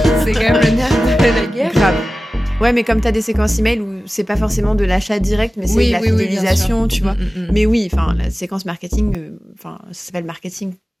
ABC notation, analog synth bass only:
X:1
M:4/4
L:1/16
Q:1/4=105
K:F#mix
V:1 name="Analog synth bass" clef=bass
F,,,3 z F,,,2 z A,,, F,,,2 z2 F,,,2 z2 | F,,,3 z A,,,2 z C,, A,,,2 z4 A,,, ^E,,, | F,,,3 z F,,,2 z A,,, C,, z F,, z2 E,, E,,, ^E,,, | F,,,3 z A,,,2 z C,, A,,,2 z4 A,,, ^E,,, |]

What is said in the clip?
c'est quand même le nerf de la guerre. Grave. Ouais, mais comme tu as des séquences email où c'est pas forcément de l'achat direct, mais c'est Oui, de la oui, oui, bien fidélisation, tu vois. Mm, mm, mm. Mais oui, enfin, la séquence marketing, euh, enfin, ça s'appelle marketing